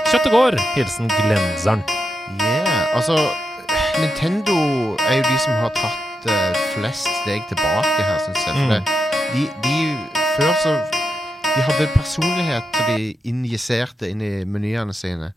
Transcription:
0.06 D#4
0.58 F4
1.10 D#4
1.36 C#4
1.88 F4
2.40 D#4
2.66 D#4
3.17 F4
3.69 D#4
3.94 C#4
4.47 F4
4.99 D#4
5.24 D#4
5.76 F4
6.28 D#4
6.54 C#4
7.06 F4
7.57 D#4
7.83 D#4
8.35 F4
8.87 D#4
9.13 C#4
9.64 F4
10.15 D#4
10.41 D#4
10.93 F4
11.44 D#4
11.70 C#4
12.22 F4
12.74 D#4

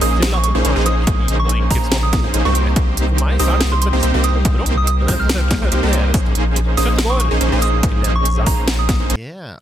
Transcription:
0.01 A#1 A#3 C#4 D#4 G#4 C5 D#6, open hi-hat
0.13 D#6
0.23 snare, closed hi-hat
0.34 C#6
0.44 C#6, closed hi-hat
0.55 A#1 A#3 C#4 D#4 G#4 C5
0.65 A#1 A#3 C#4 D#4 G#4 C5, closed hi-hat
0.76 A#1 A#3 C#4 D#4 G#4 C5
0.86 D#6, closed hi-hat
1.07 A#1 A#3 G#4 C5, kick, closed hi-hat
1.28 A#1 A#3 C#4 D#4 G#4 C5, closed hi-hat
1.40 C#6
1.49 closed hi-hat
1.71 A#1 A#3 C#4 D#4 G#4 C5 A#5, kick, open hi-hat
1.92 snare, closed hi-hat
2.03 D#6
2.13 D#6, kick, snare, closed hi-hat
2.24 A#1 A#3 C#4 D#4 G#4 C5
2.34 A#1 A#3 C#4 D#4 G#4 C5, closed hi-hat
2.45 C2 A#3 C4 D#4 G4 C5 C#6
2.55 closed hi-hat
2.76 C2 A#3 C4 D#4 G4 C5, kick, closed hi-hat
2.97 C2 A#3 C4 D#4 G4 C5, closed hi-hat
3.18 closed hi-hat
3.39 C2 A#3 C4 D#4 G4 C5 D#6, open hi-hat
3.51 D#6
3.61 snare, closed hi-hat
3.72 C6
3.82 C6, closed hi-hat
3.93 C2 A#3 C4 D#4 G4 C5
4.03 C2 A#3 C4 D#4 G4 C5, closed hi-hat
4.14 C2 A#3 C4 D#4 G4 C5
4.24 D#6, closed hi-hat
4.45 C2 A#3 C4 D#4 G4 C5, kick, closed hi-hat
4.66 C2 A#3 C4 D#4 G4 C5, closed hi-hat
4.77 D#6
4.87 D#6, closed hi-hat
5.08 C2 A#3 C4 D#4 G4 C5 G6, kick, open hi-hat
5.20 F6
5.29 snare, closed hi-hat
5.51 kick, snare, closed hi-hat
5.62 C2 A#3 C4 D#4 G4 C5
5.72 C2 A#3 C4 D#4 G4 C5, closed hi-hat
5.83 C2 A#3 C4 D#4 G4 C5
5.93 closed hi-hat
6.14 A#1 A#3 C#4 D#4 G#4, kick, closed hi-hat
6.35 A#1 A#3 C#4 D#4 G#4 C5, closed hi-hat
6.56 closed hi-hat
6.77 A#1 A#3 C#4 D#4 G#4 C5 D#6, open hi-hat
6.89 D#6
6.99 snare, closed hi-hat
7.10 C#6
7.20 C#6, closed hi-hat
7.31 A#1 A#3 C#4 D#4 G#4 C5
7.41 A#1 A#3 C#4 D#4 G#4 C5, closed hi-hat
7.52 A#1 A#3 C#4 D#4 G#4 C5
7.62 D#6, closed hi-hat
7.83 A#1 C#4 D#4, kick, closed hi-hat
8.04 A#1 A#3 C#4 D#4 G#4 C5, closed hi-hat
8.15 C#6
8.25 closed hi-hat
8.46 A#1 A#3 C#4 D#4 G#4 C5 A#5, kick, open hi-hat
8.68 snare, closed hi-hat
8.79 D#6
8.89 D#6, kick, snare, closed hi-hat
9.00 A#1 A#3 C#4 D#4 G#4 C5
9.10 A#1 A#3 C#4 D#4 G#4 C5, closed hi-hat

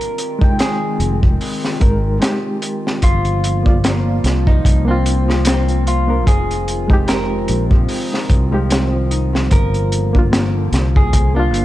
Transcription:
Already playing: D#3 G#3 C4 F4 A#4
0.01 closed hi-hat
0.18 closed hi-hat
0.39 G#3 D#4, kick
0.44 G5
0.59 G#4, snare, closed hi-hat
1.00 F1, closed hi-hat
1.23 kick
1.41 open hi-hat
1.65 snare
1.79 G#1 G#3 D#4 A#4, kick, closed hi-hat
2.20 G#3 D#4 G4, snare, closed hi-hat
2.62 closed hi-hat
2.87 snare
3.02 G1 F3 G3 A#3 F4, kick, closed hi-hat
3.25 closed hi-hat
3.44 closed hi-hat
3.63 A#3 D5, kick
3.69 F4
3.84 A#3, snare, closed hi-hat
4.24 C2, snare, closed hi-hat
4.47 F3 D#4, kick
4.65 C2, kick, closed hi-hat
4.85 A#3 C4 D4
4.91 F4
5.06 closed hi-hat
5.28 F3, snare
5.45 A#3 C4, snare, closed hi-hat
5.68 F3, closed hi-hat
5.86 D4 F4, closed hi-hat
6.07 F3 A#3 D4 A#4
6.26 F1 D#3 F3 G#3 C4 G#4, kick, closed hi-hat
6.51 closed hi-hat
6.68 closed hi-hat
6.88 G#3 D#4, kick
6.93 G4
7.08 C4 A#4, snare, closed hi-hat
7.48 A#1, closed hi-hat
7.71 F3, kick
7.89 open hi-hat
8.12 D#4, snare
8.30 C2, kick, closed hi-hat
8.51 F3 G#3 D#4 G4
8.69 C4, snare, closed hi-hat
8.92 F3
9.10 D#4, closed hi-hat
9.33 F3, snare
9.50 G1 D3 F3 A#3 F4 A#4, kick, closed hi-hat
9.74 closed hi-hat
9.92 closed hi-hat
10.13 A#3 D4, kick
10.18 F4
10.32 A#3, snare, closed hi-hat
10.72 C2, snare, closed hi-hat
10.96 F3 G#4, kick
11.13 kick, closed hi-hat
11.34 A#3 D4 F4
11.40 F4
11.53 G1, closed hi-hat

